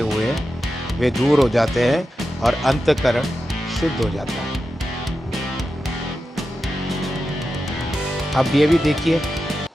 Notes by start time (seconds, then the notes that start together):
0.11 C2 C3, snare, china
0.37 E1 E2, kick
0.63 E1 E2, kick, china
0.90 E1 E2, kick
1.15 C2 C3, snare, china
1.42 E1 E2, kick
1.67 E1 E2, kick, china
2.20 E1 E2, snare, china
2.45 B1 B2, kick
2.71 E1 E2, kick, china
2.98 G1 G2, kick
3.23 E1 E2, snare, china
3.50 A1 A2, kick
3.76 E1 E2 E3 B3 G4, kick, china
4.02 E1 E2, kick
4.29 C2 C3, snare, china
4.55 E1 E2, kick
4.80 E1 E2, kick, china
5.07 E1 E2, kick
5.33 C2 C3, snare, china
5.59 E1 E2, kick
5.85 E1 E2, kick, china
6.38 E1 E2, snare, china
6.64 F#1 F#2, kick
6.90 snare
7.03 snare
7.16 high tom
7.29 high tom
7.42 mid tom
7.55 mid tom
7.68 E1 E2, floor tom
7.81 floor tom
7.93 G1 G2 B2 D3 G3 G4 B4, kick, crash
8.19 G2 D3 G3 B4 D5, kick, ride
8.33 kick
8.46 G1 G2 D3 G3, snare, ride
8.68 G1 G2 C5 E5, kick, ride
8.72 D3 G3
8.85 kick
8.95 G1 G2 D3 G3 B4 D5, kick, ride
9.24 G1 G2 D3 G3, kick, ride
9.37 kick
9.49 G1 G2 D3 G3, snare, ride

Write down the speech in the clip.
हुए हैं, वे दूर हो जाते हैं और अंतकरण शुद्ध हो जाता है। अब ये भी देखिए